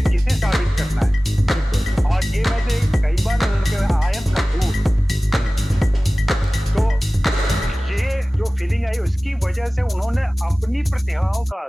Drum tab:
HH |--x-o-------o-------o-------o---|----o-------o-x-----o-------o---|--x-o-------o-------o-------o---|----o-------o-x-----o-------o---|
SH |x---x-x-x---x-x-x---x-x-x---x-x-|x---x-x-x---x-x-x---x-x-x---x-x-|x---x-x-x---x-x-x---x-x-x---x-x-|x---x-x-x---x-x-x---x-x-xxxxx-x-|
CL |x-----x-----x-----x-----x-----x-|----x-----x-----x-----x-----x---|--x-----x-----x-----x-----x-----|x-----x-----x-----x-----x-----x-|
CP |--------x---------------x-------|--------x---------------x-------|--------x---------------x-------|--------x---------------x-------|
SD |------o-o-o-------------o-----o-|--o-----o-o-------------o-------|------o-o-o-------------o-----o-|--o-----o-o-------------ooooo-o-|
T2 |----o-----o-----o-----o-----o---|--o-----o-----o-----o-----o-----|o-----o-----o-----o-----o-----o-|----o-----o-----o-----o-----o---|
BD |o-------o-------o-------o-------|o-------o-------o-------o-------|o-------o-------o-------o-------|o-------o-------o-------o-------|

HH |--------------------------------|--------------------------------|
SH |x---x-x-x---x-x-x---x-x-x---x-x-|x---x-x-x---x-x-x---x-x-x---x-x-|
CL |--------------------------------|--------------------------------|
CP |--------------------------------|--------------------------------|
SD |--------------------------------|--------------------------------|
T2 |----o-----o-----o-----o-----o---|--o-----o-----o-----o-----o-----|
BD |--------------------------------|--------------------------------|